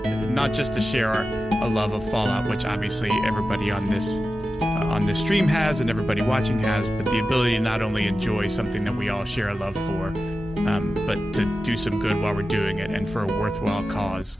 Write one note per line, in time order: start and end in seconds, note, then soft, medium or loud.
0.04 2.22 A2 medium
0.04 1.11 E5 loud
0.22 0.57 A4 medium
0.40 1.12 F#4 medium
0.58 0.93 A4 medium
0.78 1.50 A3 medium
0.94 1.31 A4 medium
1.13 1.87 F#4 medium
1.13 1.50 F#5 loud
1.32 1.69 A4 medium
1.51 2.25 A3 medium
1.51 2.22 G#5 loud
1.70 2.06 A4 medium
1.88 2.25 F#4 medium
2.07 2.25 A4 medium
2.25 4.58 B2 medium
2.25 3.06 F#5 loud
2.45 2.88 A4 medium
2.66 3.49 D#4 medium
2.89 3.29 A4 medium
3.10 3.86 A3 medium
3.10 4.58 B5 loud
3.30 3.68 A4 medium
3.50 4.23 D#4 medium
3.69 4.05 A4 medium
3.88 4.62 A3 medium
4.07 4.42 A4 medium
4.24 4.61 D#4 medium
4.43 4.62 A4 medium
4.61 6.16 E3 medium
4.61 5.35 G#5 loud
4.81 5.18 G#4 medium
5.01 5.76 E4 medium
5.19 5.57 G#4 medium
5.39 6.19 G#3 medium
5.39 6.17 E5 loud
5.58 5.97 G#4 medium
5.77 6.19 E4 medium
5.98 6.20 G#4 medium
6.19 7.04 A2 medium
6.19 6.60 D#5 loud
6.40 6.82 A4 medium
6.63 7.07 E4 medium
6.63 7.05 C#5 loud
6.83 7.06 A4 medium
7.06 8.82 B2 medium
7.06 9.26 B4 loud
7.29 7.75 F#4 medium
7.52 8.43 E4 medium
7.76 8.21 F#4 medium
8.00 8.87 F#3 medium
8.22 8.64 F#4 medium
8.44 8.87 E4 medium
8.66 8.87 F#4 medium
8.87 9.72 B2 medium
9.09 9.53 F#4 medium
9.32 9.75 D#4 medium
9.54 9.75 F#4 medium
9.75 12.08 E3 medium
9.75 10.14 B4 loud
10.15 10.54 A4 medium
10.56 11.33 G#3 medium
10.56 10.94 G#4 medium
10.96 11.15 A4 loud
11.15 11.34 G#4 medium
11.34 12.07 G#3 soft
11.34 11.91 E4 medium
11.34 11.89 F#4 medium
11.92 12.10 E4 medium
12.10 14.22 E3 medium
12.10 12.48 G#4 loud
12.50 13.25 A4 medium
12.88 13.65 A3 soft
13.28 13.65 B4 medium
13.66 14.22 A3 medium
13.66 14.22 C#4 medium
13.66 14.22 C#5 loud